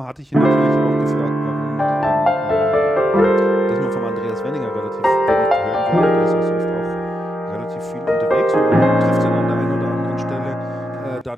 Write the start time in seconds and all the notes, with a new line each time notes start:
0.34 D3 A3 E4
0.40 F4 G4
0.45 C5
1.79 D5 G5
2.03 E5 A5
2.26 C5 F5
2.49 A4 E5
2.73 A4 D5
2.96 G4 C5
3.14 G3 F4
3.19 A4 A#4
3.24 C5
5.04 G4 C5 A#5
5.28 A4 D5 G5
5.51 C5 F5
5.74 D5 G5
5.92 F3 D#4
5.97 G4 G#4
6.03 A#4
8.07 A#4 D#5
8.31 G4 C5
8.54 D#4 G#4
8.72 A#2 F3 C4
8.77 D#4 G#4
8.82 C#4 C5